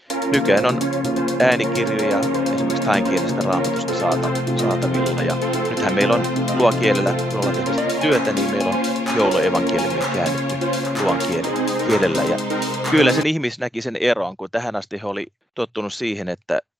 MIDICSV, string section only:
0, 0, Header, 1, 2, 480
1, 0, Start_track
1, 0, Key_signature, -5, "minor"
1, 0, Tempo, 472441
1, 103, Time_signature, 4, 2, 24, 8
1, 13444, End_track
2, 0, Start_track
2, 0, Title_t, "String section"
2, 0, Program_c, 0, 48
2, 103, Note_on_c, 0, 49, 70
2, 103, Note_on_c, 0, 58, 69
2, 103, Note_on_c, 0, 65, 67
2, 103, Note_on_c, 0, 73, 79
2, 2004, Note_off_c, 0, 65, 0
2, 2022, Note_on_c, 0, 63, 68
2, 3904, Note_off_c, 0, 49, 0
2, 3904, Note_off_c, 0, 58, 0
2, 3904, Note_off_c, 0, 73, 0
2, 3923, Note_off_c, 0, 63, 0
2, 3943, Note_on_c, 0, 48, 76
2, 3943, Note_on_c, 0, 65, 67
2, 3943, Note_on_c, 0, 72, 84
2, 3944, Note_on_c, 0, 57, 69
2, 7744, Note_off_c, 0, 48, 0
2, 7744, Note_off_c, 0, 72, 0
2, 7745, Note_off_c, 0, 57, 0
2, 7783, Note_on_c, 0, 58, 67
2, 7783, Note_on_c, 0, 73, 78
2, 7784, Note_on_c, 0, 49, 74
2, 11582, Note_off_c, 0, 65, 0
2, 11585, Note_off_c, 0, 49, 0
2, 11585, Note_off_c, 0, 58, 0
2, 11585, Note_off_c, 0, 73, 0
2, 11624, Note_on_c, 0, 48, 72
2, 11624, Note_on_c, 0, 63, 69
2, 11625, Note_on_c, 0, 56, 69
2, 11625, Note_on_c, 0, 72, 84
2, 13444, Note_off_c, 0, 48, 0
2, 13444, Note_off_c, 0, 56, 0
2, 13444, Note_off_c, 0, 63, 0
2, 13444, Note_off_c, 0, 72, 0
2, 13444, End_track
0, 0, End_of_file